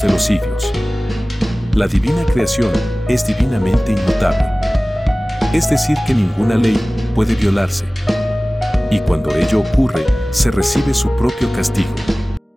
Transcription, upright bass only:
0, 0, Header, 1, 3, 480
1, 0, Start_track
1, 0, Key_signature, 5, "minor"
1, 0, Tempo, 666667
1, 534, Time_signature, 4, 2, 24, 8
1, 8908, End_track
2, 0, Start_track
2, 0, Title_t, "Upright bass"
2, 0, Program_c, 0, 32
2, 53, Note_on_c, 0, 33, 90
2, 509, Note_off_c, 0, 33, 0
2, 532, Note_on_c, 0, 32, 97
2, 989, Note_off_c, 0, 32, 0
2, 1013, Note_on_c, 0, 34, 83
2, 1469, Note_off_c, 0, 34, 0
2, 1490, Note_on_c, 0, 32, 75
2, 1948, Note_off_c, 0, 32, 0
2, 1971, Note_on_c, 0, 33, 94
2, 2428, Note_off_c, 0, 33, 0
2, 2450, Note_on_c, 0, 32, 100
2, 2908, Note_off_c, 0, 32, 0
2, 2936, Note_on_c, 0, 30, 84
2, 3391, Note_off_c, 0, 30, 0
2, 3418, Note_on_c, 0, 32, 97
2, 3872, Note_off_c, 0, 32, 0
2, 3899, Note_on_c, 0, 33, 100
2, 4352, Note_off_c, 0, 33, 0
2, 4378, Note_on_c, 0, 32, 102
2, 4832, Note_off_c, 0, 32, 0
2, 4858, Note_on_c, 0, 34, 90
2, 5312, Note_off_c, 0, 34, 0
2, 5339, Note_on_c, 0, 30, 104
2, 5818, Note_off_c, 0, 30, 0
2, 5818, Note_on_c, 0, 33, 97
2, 6272, Note_off_c, 0, 33, 0
2, 6294, Note_on_c, 0, 32, 97
2, 6750, Note_off_c, 0, 32, 0
2, 6775, Note_on_c, 0, 34, 80
2, 7149, Note_off_c, 0, 34, 0
2, 7259, Note_on_c, 0, 35, 90
2, 7712, Note_off_c, 0, 35, 0
2, 7739, Note_on_c, 0, 35, 90
2, 8111, Note_off_c, 0, 35, 0
2, 8216, Note_on_c, 0, 32, 95
2, 8671, Note_off_c, 0, 32, 0
2, 8693, Note_on_c, 0, 30, 83
2, 8908, Note_off_c, 0, 30, 0
2, 8908, End_track
3, 0, Start_track
3, 0, Title_t, "Muted upright bass strokes"
3, 7170, Note_on_c, 9, 29, 43
3, 7242, Note_off_c, 9, 29, 0
3, 8133, Note_on_c, 9, 29, 42
3, 8205, Note_off_c, 9, 29, 0
3, 8908, End_track
0, 0, End_of_file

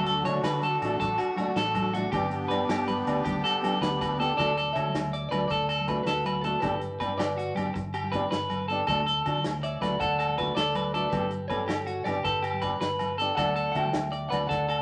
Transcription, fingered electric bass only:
0, 0, Header, 1, 2, 480
1, 0, Start_track
1, 0, Key_signature, 2, "major"
1, 0, Tempo, 374766
1, 2732, Time_signature, 12, 3, 24, 8
1, 18972, End_track
2, 0, Start_track
2, 0, Title_t, "Fingered electric bass"
2, 0, Program_c, 0, 33
2, 0, Note_on_c, 0, 38, 92
2, 265, Note_off_c, 0, 38, 0
2, 319, Note_on_c, 0, 50, 92
2, 534, Note_off_c, 0, 50, 0
2, 550, Note_on_c, 0, 50, 91
2, 978, Note_off_c, 0, 50, 0
2, 1045, Note_on_c, 0, 33, 90
2, 1257, Note_off_c, 0, 33, 0
2, 1281, Note_on_c, 0, 33, 87
2, 1495, Note_off_c, 0, 33, 0
2, 1997, Note_on_c, 0, 33, 92
2, 2632, Note_off_c, 0, 33, 0
2, 2718, Note_on_c, 0, 31, 96
2, 3143, Note_off_c, 0, 31, 0
2, 3200, Note_on_c, 0, 43, 92
2, 3415, Note_off_c, 0, 43, 0
2, 3443, Note_on_c, 0, 43, 79
2, 3866, Note_off_c, 0, 43, 0
2, 3922, Note_on_c, 0, 38, 85
2, 4136, Note_off_c, 0, 38, 0
2, 4165, Note_on_c, 0, 38, 93
2, 4378, Note_off_c, 0, 38, 0
2, 4880, Note_on_c, 0, 38, 89
2, 5514, Note_off_c, 0, 38, 0
2, 5615, Note_on_c, 0, 38, 77
2, 6034, Note_off_c, 0, 38, 0
2, 6092, Note_on_c, 0, 50, 85
2, 6303, Note_off_c, 0, 50, 0
2, 6332, Note_on_c, 0, 38, 81
2, 6752, Note_off_c, 0, 38, 0
2, 6808, Note_on_c, 0, 38, 79
2, 7021, Note_off_c, 0, 38, 0
2, 7046, Note_on_c, 0, 38, 84
2, 7679, Note_off_c, 0, 38, 0
2, 7752, Note_on_c, 0, 38, 72
2, 8391, Note_off_c, 0, 38, 0
2, 8488, Note_on_c, 0, 31, 80
2, 8911, Note_off_c, 0, 31, 0
2, 8973, Note_on_c, 0, 43, 80
2, 9184, Note_off_c, 0, 43, 0
2, 9196, Note_on_c, 0, 31, 78
2, 9624, Note_off_c, 0, 31, 0
2, 9688, Note_on_c, 0, 31, 81
2, 9902, Note_off_c, 0, 31, 0
2, 9935, Note_on_c, 0, 31, 82
2, 10564, Note_off_c, 0, 31, 0
2, 10666, Note_on_c, 0, 31, 78
2, 11291, Note_off_c, 0, 31, 0
2, 11374, Note_on_c, 0, 38, 90
2, 11794, Note_off_c, 0, 38, 0
2, 11864, Note_on_c, 0, 50, 85
2, 12070, Note_off_c, 0, 50, 0
2, 12112, Note_on_c, 0, 38, 81
2, 12524, Note_off_c, 0, 38, 0
2, 12562, Note_on_c, 0, 38, 82
2, 12778, Note_off_c, 0, 38, 0
2, 12817, Note_on_c, 0, 38, 78
2, 13445, Note_off_c, 0, 38, 0
2, 13529, Note_on_c, 0, 38, 74
2, 14160, Note_off_c, 0, 38, 0
2, 14246, Note_on_c, 0, 31, 86
2, 14669, Note_off_c, 0, 31, 0
2, 14730, Note_on_c, 0, 43, 77
2, 14941, Note_off_c, 0, 43, 0
2, 14967, Note_on_c, 0, 31, 79
2, 15389, Note_off_c, 0, 31, 0
2, 15455, Note_on_c, 0, 31, 78
2, 15664, Note_off_c, 0, 31, 0
2, 15687, Note_on_c, 0, 31, 90
2, 16318, Note_off_c, 0, 31, 0
2, 16404, Note_on_c, 0, 31, 71
2, 17036, Note_off_c, 0, 31, 0
2, 17127, Note_on_c, 0, 38, 78
2, 17548, Note_off_c, 0, 38, 0
2, 17607, Note_on_c, 0, 50, 80
2, 17818, Note_off_c, 0, 50, 0
2, 17858, Note_on_c, 0, 38, 73
2, 18274, Note_off_c, 0, 38, 0
2, 18338, Note_on_c, 0, 38, 77
2, 18544, Note_off_c, 0, 38, 0
2, 18577, Note_on_c, 0, 38, 83
2, 18972, Note_off_c, 0, 38, 0
2, 18972, End_track
0, 0, End_of_file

